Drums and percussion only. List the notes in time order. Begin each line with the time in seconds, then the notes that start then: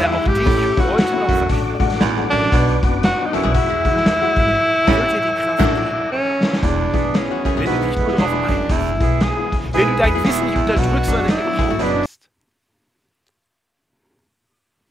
0.11 snare
0.26 kick, open hi-hat
0.47 kick, closed hi-hat
0.63 closed hi-hat
0.77 kick, closed hi-hat
0.98 snare, closed hi-hat
1.29 kick, closed hi-hat
1.49 kick, closed hi-hat
1.80 kick, closed hi-hat
1.90 snare, closed hi-hat
2.01 snare, closed hi-hat
2.16 snare
2.31 closed hi-hat
2.42 snare
2.52 kick, closed hi-hat
2.68 closed hi-hat
2.83 kick, closed hi-hat
3.03 snare, closed hi-hat
3.34 closed hi-hat
3.54 kick, closed hi-hat
3.85 kick, closed hi-hat
3.96 snare
4.06 snare, closed hi-hat
4.21 snare
4.36 kick, closed hi-hat
4.47 snare
4.87 kick, snare, crash
5.60 kick, snare, crash
6.43 snare
6.53 snare
6.63 kick, closed hi-hat
6.94 kick, closed hi-hat
7.14 snare, closed hi-hat
7.45 kick, closed hi-hat
7.66 closed hi-hat
7.96 kick, closed hi-hat
8.08 snare
8.18 snare, closed hi-hat
8.33 snare
8.48 kick, closed hi-hat
8.69 kick, closed hi-hat
9.00 kick, closed hi-hat
9.20 snare, closed hi-hat
9.52 kick, closed hi-hat
9.73 closed hi-hat
10.04 kick, closed hi-hat
10.25 snare, closed hi-hat
10.56 kick, closed hi-hat
10.67 snare
10.77 kick, closed hi-hat
11.08 kick, closed hi-hat
11.28 snare, closed hi-hat
11.59 kick, closed hi-hat
11.79 closed hi-hat